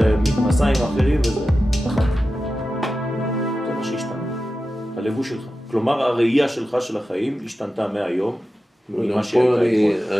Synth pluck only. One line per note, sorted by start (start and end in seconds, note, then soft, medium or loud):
0.01 0.08 E3 medium
0.13 0.18 E4 medium
0.26 0.33 D3 loud
0.38 0.42 B3 medium
0.50 0.54 B3 medium
0.63 0.67 G#3 medium
0.75 0.82 E3 medium
0.99 1.06 G#3 medium
1.12 1.19 G#4 medium
1.24 1.31 E3 medium
1.36 1.43 G#4 medium
1.61 1.68 G#3 medium
1.86 1.93 B3 medium
1.98 2.21 A3 medium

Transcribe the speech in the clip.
מכנסיים אחרים וזהו, נכון? זה מה שהשתנה, הלבוש שלך. כלומר, הראייה שלך של החיים השתנתה מהיום, ממה שהייתה.